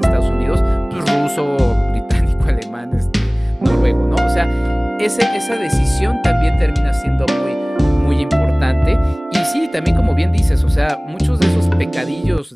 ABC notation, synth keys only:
X:1
M:4/4
L:1/8
Q:"Swing 16ths" 1/4=58
K:Dm
V:1 name="Synth keys"
[G,CFGA]6- [G,CFGA] [G,C^CDFB]- | [G,C^CDFB]6 [G,=CDFB] [CDFA]- | [CDFA]6 [E,F,CDA]2 |]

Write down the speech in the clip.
Estados Unidos, pues ruso, británico, alemán, este, noruego, ¿no? O sea, ese, esa decisión también termina siendo muy, muy importante. Y sí, también como bien dices, o sea, muchos de esos pecadillos